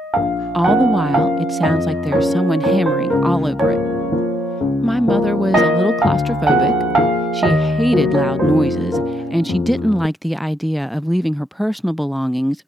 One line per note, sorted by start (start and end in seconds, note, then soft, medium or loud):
0.00 0.15 D#5 medium
0.14 0.64 A#1 soft
0.14 0.64 F5 medium
0.64 1.13 F3 soft
0.64 1.14 C#4 soft
0.64 1.14 A#4 soft
0.64 1.16 F#5 medium
1.14 1.62 F3 soft
1.14 1.62 C#4 soft
1.14 1.63 A#4 soft
1.14 1.65 F5 medium
1.63 2.14 F2 soft
1.63 2.14 D#5 medium
2.12 2.61 F3 soft
2.12 2.62 C#4 soft
2.12 2.62 A#4 soft
2.12 2.62 C#5 medium
2.64 3.10 F3 soft
2.64 3.10 C#4 soft
2.64 3.09 A#4 soft
2.64 2.89 C#5 medium
2.86 3.12 C5 medium
3.10 3.60 C#2 soft
3.10 3.60 A#4 medium
3.59 4.09 F3 soft
3.59 4.09 A#3 soft
3.59 4.09 A#4 soft
3.59 5.54 C#5 medium
4.12 4.57 F3 soft
4.12 4.57 A#3 soft
4.12 4.57 A#4 soft
4.61 5.06 C#2 soft
5.08 5.52 F3 soft
5.08 5.52 A#3 soft
5.08 5.52 A#4 soft
5.54 5.99 F3 soft
5.54 6.00 A#3 soft
5.54 6.00 A#4 soft
5.54 6.02 D#5 medium
6.02 6.49 D2 soft
6.02 6.49 F5 medium
6.47 6.94 F3 soft
6.47 6.94 A#3 soft
6.47 6.94 G#4 soft
6.47 6.97 F#5 medium
6.95 7.41 F3 soft
6.95 7.42 A#3 soft
6.95 7.41 G#4 soft
6.95 7.44 F5 medium
7.43 7.91 D#2 soft
7.43 8.16 D#5 medium
7.92 8.39 F#3 soft
7.92 8.39 A#3 soft
7.92 8.40 F#4 soft
8.14 8.42 C#5 medium
8.39 8.93 F2 soft
8.39 8.91 F3 soft
8.39 8.91 A3 soft
8.39 8.91 D#4 soft
8.39 8.93 C5 medium
8.92 9.32 A#2 soft
8.92 9.37 A#3 soft
8.92 9.37 C#4 soft
8.92 10.06 A#4 soft
9.49 9.88 F2 soft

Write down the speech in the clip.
All the while, it sounds like there's someone hammering all over it. My mother was a little claustrophobic. She hated loud noises, and she didn't like the idea of leaving her personal belongings